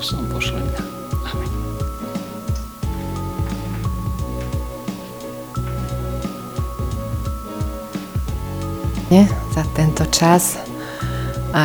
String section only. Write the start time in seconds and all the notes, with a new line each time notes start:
0.10 B2 B3 E4 F#4 G#4 C#5
1.33 B2 B3 E4 F#4 G#4 C#5
1.47 A2 G#3 B3 D#4 C#5
2.00 A2 G#3 B3 D#4 C#5
2.82 F#3 C#4 E4 G#4 A4
4.19 B2 B3 D#4 A4 C#5
5.21 B2 B3 D#4 A4 C#5
5.56 B2 B3 E4 F#4 G#4 C#5
6.79 B2 B3 E4 F#4 G#4 C#5
6.93 A2 G#3 B3 D#4 C#5
7.45 A2 G#3 B3 D#4 C#5
8.28 F#3 C#4 E4 G#4 A4
9.64 B2 B3 D#4 A4 C#5
10.66 B2 B3 D#4 A4 C#5
11.01 B2 B3 E4 F#4 G#4 C#5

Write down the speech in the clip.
som, pošle mňa. Za tento čas a